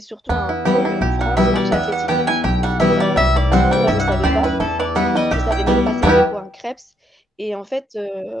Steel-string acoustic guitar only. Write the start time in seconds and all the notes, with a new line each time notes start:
0.30 E2
0.65 E3 G3 B3 E4
1.01 B2
1.37 E3 G3 B3 E4
1.74 E2
2.09 E3 G3 B3 E4
2.28 B3 E4
2.45 B2
2.80 E3 G3 B3 E4
3.17 C3
3.52 E3 G3 C4 E4
3.88 G2
4.24 F#2
4.60 E2
4.95 E3 G3 B3 E4
5.15 B3 E4
5.31 B2
5.66 E3 G3 B3 E4
5.86 B3 E4
6.02 E2 B2 E3 G3 B3 E4